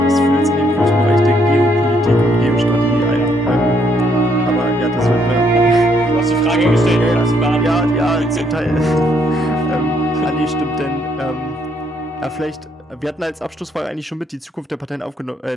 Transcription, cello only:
0, 0, Header, 1, 2, 480
1, 0, Start_track
1, 0, Key_signature, -6, "minor"
1, 0, Tempo, 848656
1, 1170, Time_signature, 6, 3, 24, 8
1, 1171, Tempo, 931677
1, 1651, Tempo, 972447
1, 2131, Tempo, 1032702
1, 2611, Tempo, 1084991
1, 3091, Tempo, 1197605
1, 3571, Tempo, 1376147
1, 4051, Tempo, 1315789
1, 5953, End_track
2, 0, Start_track
2, 0, Title_t, "Cello"
2, 0, Program_c, 0, 42
2, 0, Note_on_c, 0, 61, 60
2, 208, Note_on_c, 0, 63, 49
2, 217, Note_off_c, 0, 61, 0
2, 437, Note_on_c, 0, 65, 61
2, 446, Note_off_c, 0, 63, 0
2, 1162, Note_off_c, 0, 65, 0
2, 1165, Note_on_c, 0, 62, 70
2, 1887, Note_on_c, 0, 63, 65
2, 1894, Note_off_c, 0, 62, 0
2, 2605, Note_on_c, 0, 65, 75
2, 2612, Note_off_c, 0, 63, 0
2, 3082, Note_off_c, 0, 65, 0
2, 3085, Note_on_c, 0, 63, 69
2, 3320, Note_on_c, 0, 62, 62
2, 3326, Note_off_c, 0, 63, 0
2, 4048, Note_off_c, 0, 62, 0
2, 4051, Note_on_c, 0, 63, 48
2, 5372, Note_off_c, 0, 63, 0
2, 5953, End_track
0, 0, End_of_file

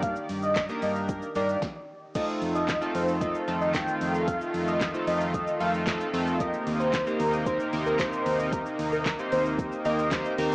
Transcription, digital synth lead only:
0, 0, Header, 1, 2, 480
1, 0, Start_track
1, 0, Tempo, 530973
1, 25, Time_signature, 4, 2, 24, 8
1, 9532, End_track
2, 0, Start_track
2, 0, Title_t, "Digital synth lead"
2, 0, Program_c, 0, 84
2, 27, Note_on_c, 0, 77, 96
2, 125, Note_off_c, 0, 77, 0
2, 387, Note_on_c, 0, 75, 80
2, 584, Note_off_c, 0, 75, 0
2, 749, Note_on_c, 0, 75, 77
2, 846, Note_off_c, 0, 75, 0
2, 1228, Note_on_c, 0, 74, 81
2, 1424, Note_off_c, 0, 74, 0
2, 1945, Note_on_c, 0, 75, 102
2, 2044, Note_off_c, 0, 75, 0
2, 2306, Note_on_c, 0, 75, 77
2, 2503, Note_off_c, 0, 75, 0
2, 2665, Note_on_c, 0, 72, 86
2, 2764, Note_off_c, 0, 72, 0
2, 2902, Note_on_c, 0, 75, 97
2, 3002, Note_off_c, 0, 75, 0
2, 3262, Note_on_c, 0, 75, 72
2, 3362, Note_off_c, 0, 75, 0
2, 3383, Note_on_c, 0, 79, 84
2, 3723, Note_off_c, 0, 79, 0
2, 3865, Note_on_c, 0, 77, 104
2, 3964, Note_off_c, 0, 77, 0
2, 4228, Note_on_c, 0, 75, 82
2, 4424, Note_off_c, 0, 75, 0
2, 4585, Note_on_c, 0, 75, 82
2, 4684, Note_off_c, 0, 75, 0
2, 4826, Note_on_c, 0, 75, 96
2, 5023, Note_off_c, 0, 75, 0
2, 5065, Note_on_c, 0, 77, 89
2, 5164, Note_off_c, 0, 77, 0
2, 5788, Note_on_c, 0, 75, 100
2, 5885, Note_off_c, 0, 75, 0
2, 6143, Note_on_c, 0, 72, 84
2, 6342, Note_off_c, 0, 72, 0
2, 6507, Note_on_c, 0, 70, 83
2, 6605, Note_off_c, 0, 70, 0
2, 6745, Note_on_c, 0, 72, 87
2, 6844, Note_off_c, 0, 72, 0
2, 7107, Note_on_c, 0, 70, 76
2, 7205, Note_off_c, 0, 70, 0
2, 7227, Note_on_c, 0, 72, 87
2, 7565, Note_off_c, 0, 72, 0
2, 7709, Note_on_c, 0, 70, 91
2, 7807, Note_off_c, 0, 70, 0
2, 8067, Note_on_c, 0, 70, 79
2, 8264, Note_off_c, 0, 70, 0
2, 8428, Note_on_c, 0, 72, 78
2, 8526, Note_off_c, 0, 72, 0
2, 8909, Note_on_c, 0, 75, 79
2, 9105, Note_off_c, 0, 75, 0
2, 9532, End_track
0, 0, End_of_file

